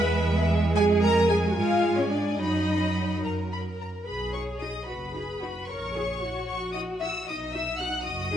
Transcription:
Already playing: double bass section E2, cello section G#3, viola section B4, violin section E5 B5
0.76 double bass section F2, viola section G#4, violin section G#5
1.02 viola section A#4, violin section A#5
1.29 viola section G#4, violin section G#5
1.49 viola section F#4
1.55 double bass section G#2, cello section G#3, viola section F4, violin section F5
1.97 viola section C#4, violin section C#5
2.10 viola section D4, violin section D5
2.36 double bass section F#2, cello section F#3, viola section D#4, violin section D#5 B5
3.24 double bass section F#2, violin section A#4 A#5
3.53 violin section B5
3.81 violin section A#5
4.05 double bass section B1, cello section G#4, violin section B4 B5
4.32 viola section D#4 F#4, violin section C#5 C#6
4.60 viola section D#4 F#4, violin section D#5 D#6
4.85 double bass section F#1, cello section F#4, violin section B4 B5
5.13 viola section D#4 F#4, cello section G#4
5.40 viola section D#4 F#4, cello section F#4
5.66 double bass section A#1, cello section A#4, violin section C#5 C#6
5.94 viola section E4 F#4, cello section G#4
6.20 viola section E4 F#4, cello section F#4
6.46 double bass section A#1, violin section C#5 C#6
6.72 viola section E4 F#4, violin section D#5 D#6
6.99 viola section E4 F#4, violin section E5 E6
7.26 double bass section B1, cello section D#4, violin section D#5 D#6
7.53 viola section D#4 F#4, violin section E5 E6
7.79 viola section D#4 F#4, violin section F#5 F#6
8.05 double bass section F#1, cello section F#4, violin section D#5 D#6
8.31 viola section D#4 F#4, cello section G#4

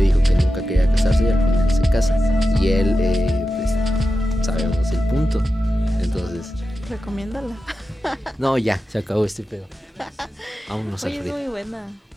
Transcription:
Already playing: sub bass E1, ambient pad A3 D4 G4 B4, synth texture E5
0.25 shaker
0.39 kick, shaker
0.75 sub bass E1
0.97 shaker
1.11 kick, shaker
1.69 shaker
1.83 sub bass E1, kick, shaker
2.41 shaker
2.56 kick, shaker
3.14 shaker
3.28 kick, shaker
3.64 sub bass E1
3.86 shaker
4.00 kick, shaker
4.36 sub bass D1
4.58 shaker
4.72 sub bass A1, kick, shaker
5.31 shaker
5.45 kick, shaker
6.03 shaker
6.17 kick, shaker
6.53 sub bass A1
6.75 shaker
6.89 kick, shaker
7.48 shaker
7.62 sub bass A1, kick, shaker
8.20 shaker
8.34 kick, shaker
8.92 shaker
9.06 kick, shaker
9.43 sub bass A1
9.65 shaker
9.78 sub bass A1, kick, shaker
10.00 sub bass E1
10.15 sub bass A1
10.37 shaker

